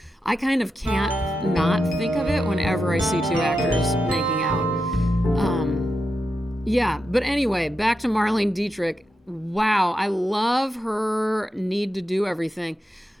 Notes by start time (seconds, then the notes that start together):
0.85 C2 A3 A5
1.09 G3 G5
1.21 D#2
1.43 D#3 G3 C4 F4 A#4
1.56 F2 D#3 D#5
1.92 D#2 D#3 D#5
2.27 F2
2.63 G2 D#3 G#3 C#4 F#4 B4
2.87 D3 G3 C4 F4 A#4
2.98 D#2 A3 A5
3.21 G3 G5
3.34 C2 F3 F5
3.58 C3 D#3 F3 A#3 D#4 A4 D#5
3.70 A#1 G3 G5
4.08 G1 C4 C6
4.49 A1 C3 F3 A#3 D#4 A4
4.93 A#1
5.24 D3 G3 C4 F4 A4
5.42 C2 C3 G3 D4 D#4 A#4